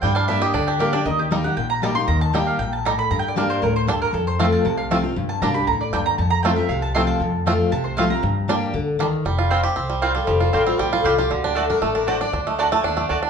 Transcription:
<<
  \new Staff \with { instrumentName = "Mandolin" } { \time 4/4 \key f \mixolydian \tempo 4 = 234 g''8 f''8 e''8 ees''8 d''8 g'8 bes'8 d''8 | ees''8 g'8 r8 fis''8 g''8 bes''8 a''8 c'''8 | bes''8 a''8 g''8 f''8 g''8 a''8 bes''8 b''8 | \tuplet 3/2 { bes''8 g''8 d''8 } bes'8 c''8 bes'8 c''8 a'8 bes'8 |
a'8 c''8 f''8 a''8 a''8 f''8 r4 | r8 a''8 bes''8 b''8 bes''8 d''8 g''8 bes''8 | a''8 bes''8 g''8 e''8 f''8 a''8 c'''8 a''8~ | a''4 r4 a''8 c''8 f''8 bes''8~ |
bes''4 r2. | r4 <c' f' c'' g''>8 r4. <c' f' c'' g''>8 r8 | r4 <c' f' c'' g''>8 r4. <c' f' c'' g''>8 r8 | r4 <a fis' d'' a''>8 r4. <a fis' d'' a''>8 r8 |
r4 <a fis' d'' a''>8 r4. <a fis' d'' a''>8 r8 | }
  \new Staff \with { instrumentName = "Five-string banjo" } { \time 4/4 \key f \mixolydian g8 d'8 d'8 g'8 d'8 d'8 g'8 d'8 | r4 <g ees'>8 r4. <g ees'>8 r8 | r4 <g ees'>8 r4. <g ees'>8 r8 | r4 <g d'>8 r4. <g d'>8 r8 |
r4 <a c' f'>8 r4. <a c' f'>8 r8 | r4 <g d'>8 r4. <g d'>8 r8 | r4 <a c' f'>8 r4. <a c' f'>8 r8 | r4 <a c' f'>8 r4. <a c' f'>8 r8 |
r4 <g d'>8 r4. <g d'>8 r8 | g8 f'8 c'8 g'8 c'8 g8 f'8 g8 | f8 f'8 g8 c'8 g8 f'8 g'8 f'8 | d8 d'8 a8 d'8 a8 d'8 d'8 d'8 |
d'8 a8 d'8 a8 d'8 a8 d'8 d'8 | }
  \new Staff \with { instrumentName = "Steel-string acoustic guitar" } { \time 4/4 \key f \mixolydian << { r4 <g bes d' g'>4 r4 <g bes d' g'>8 <d' g'>8 | r4 <g bes ees' g'>8 <ees' g'>8 r4 <g bes ees' g'>8 <ees' g'>8 | r4 <g bes ees' g'>4 r2 | r4 <g bes d' g'>4 r2 |
r4 <f a c' f'>4 r4 <f a c' f'>8 <c' f'>8 | r4 <g bes d' g'>8 <d' g'>8 r2 | r4 <f a c' f'>8 <c' f'>8 r4 <f a c' f'>4 | r4 <f a c' f'>4 r4 <f a c' f'>8 <c' f'>8 |
r4 <g bes d' g'>4 r2 | r2 c''4. a'8 | g'8 a'8 g'8 f'8 g'8 a'8 f'8 g'8 | fis'8 g'8 a'8 bes'8 a'8 bes'8 c''8 d''8 |
c''8 ees''8 fis''8 a''8 fis''8 d''8 r4 | } \\ { g,2 d2 | ees2 bes,2 | ees2 bes,4 a,4 | g,2 a,4 g,4 |
f,2 c2 | g,2 a,4 g,4 | f,2 c2 | f,2 c2 |
g,2 d4 ees4 | r1 | r1 | r1 |
r1 | } >> }
  \new Staff \with { instrumentName = "Upright bass" } { \clef bass \time 4/4 \key f \mixolydian g,2 d,2 | ees,2 bes,,2 | ees,2 bes,,2 | g,2 d,2 |
f,2 c,2 | g,4 c,4 d,4 ees,4 | f,2 c,2 | f,2 c,2 |
g,2 d,2 | f,,2 c,2 | f,,4 a,,4 bes,,4 c,4 | d,2 a,,2 |
d,2 ees,4 d,4 | }
>>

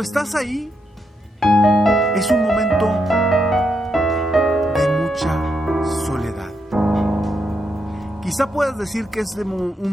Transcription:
\new Staff \with { instrumentName = "Grand piano" } { \time 3/4 \key gis \minor \tempo 4 = 130 << { <gis' gis''>2~ <gis' gis''>8 r8 | gis''8 dis''8 e''4 dis''8 e''8 | dis''4 e''8 dis''8 fis''4 | e''4 dis''4 cis''4~ |
cis''2~ cis''8 r8 | <gis,, dis, gis b dis' gis'>2.~ | <gis,, dis, gis b dis' gis'>2. | } \\ { r2. | gis,4 <b gis'>2 | fis,4 <ais ais'>2 | e,4 <cis' gis'>2 |
dis,4 <e' g'>2 | r2. | r2. | } >> }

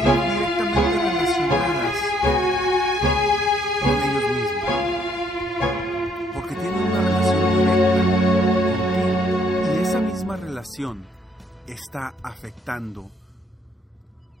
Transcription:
<<
  \new Staff \with { instrumentName = "Violin section" } { \time 4/4 \key fis \minor \tempo 4 = 36 eis''8 fis''8 gis''2 eis''8 r8 | fis''1 | }
  \new Staff \with { instrumentName = "Violin section" } { \time 4/4 \key fis \minor <cis'' gis''>8 <cis'' gis''>8 <cis'' gis''>8 <cis'' gis''>8 <cis'' gis''>8 <cis'' gis''>8 <cis'' gis''>8 <cis'' gis''>8 | cis''1 | }
  \new Staff \with { instrumentName = "Cello section" } { \time 4/4 \key fis \minor eis'4~ eis'16 gis'16 fis'8 gis'4 eis'4 | fis'1 | }
  \new Staff \with { instrumentName = "Viola section" } { \time 4/4 \key fis \minor <b gis'>8 <b gis'>8 <b gis'>8 <b gis'>8 <b gis'>8 <b gis'>8 <b gis'>8 <b gis'>8 | a1 | }
  \new Staff \with { instrumentName = "Double bass section" } { \clef bass \time 4/4 \key fis \minor cis,8 cis,8 cis,8 cis,8 cis,8 cis,8 cis,8 cis,8 | fis,1 | }
>>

